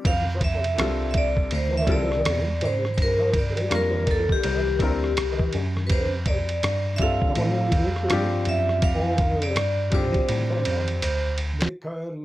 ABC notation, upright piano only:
X:1
M:4/4
L:1/8
Q:"Swing 16ths" 1/4=82
K:F
V:1 name="Upright piano"
z2 [G,CDFA]2 z [G,CEFA] z2 | z2 [G,B,DFB]2 z [G,CDEB] z2 | z3 [G,CDFA]3 [F,CDFG]2- | [F,CDFG] z2 [G,CDFG]3 z2 |]